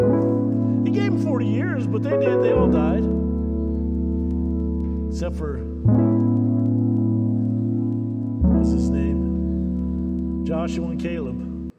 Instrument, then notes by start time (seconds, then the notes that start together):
synth keys
Already playing: F#4 B4
0.00 A2 G#3
0.06 B3 C#4
0.13 E4
2.11 G#4 C#5
2.26 F#4 B4
2.47 E4 A4
2.55 D2 F#3
2.62 A3 B3
2.69 D#4
2.75 E4
5.85 A2 G#3
5.91 B3 C#4
5.98 E4
8.41 D2 F#3
8.47 A3 B3
8.54 E4